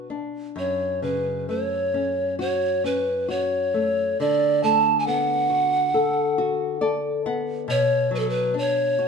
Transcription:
Already playing: B2
0.10 D4
0.56 F#2 C#5
1.02 C#3 B4
1.49 A3 C#5
1.94 C#4
2.39 F#4 C#5
2.84 C#4 B4
3.28 F#4 C#5
3.74 A3
4.20 D3 D5
4.63 A3 A5
4.99 G#5
5.07 B3 F#5
5.50 F#4
5.94 A4
6.38 F#4
6.81 A4 D5
7.26 B3 F#5
7.68 B2 C#5
8.11 F#3
8.15 B4
8.19 A4
8.29 B4
8.54 D4
8.58 C#5
8.99 F#4

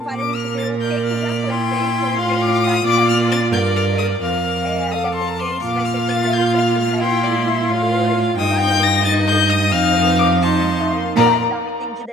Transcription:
Already playing: A5
0.12 A#2 A#4 D6
0.35 F6
0.58 A6
0.81 D5 G6
1.05 F6
1.28 F6
1.49 E4 G5 C6
2.17 A2 F4 F5
2.41 D6
2.64 D#6
2.85 A#2 F4 D5 D6
3.09 F6
3.31 A6
3.52 G2 A#4 D5 G6
3.76 F6
3.98 D#6
4.21 F2 A#4 F5 F6
4.91 A4 F5 D#6
5.03 D6
5.14 A5 C6
5.27 A#5
5.39 C6 D6
5.50 C6
5.61 A#2 F4 F5 D6
5.85 F6
6.08 A6
6.32 G6
6.55 F6
6.78 F6
7.00 E4 G5 C6
7.24 D5
7.48 E5
7.69 A2 F4 F5
8.37 G2 D#4 G5 D#6
8.60 G6
8.83 A#6
9.04 D#4 D#5 A6
9.27 G6
9.49 D#6
9.71 F2 D#4 F5 F6
10.19 D6
10.42 D#4 A5 C6
11.16 A#2 A#4 D5 A#5

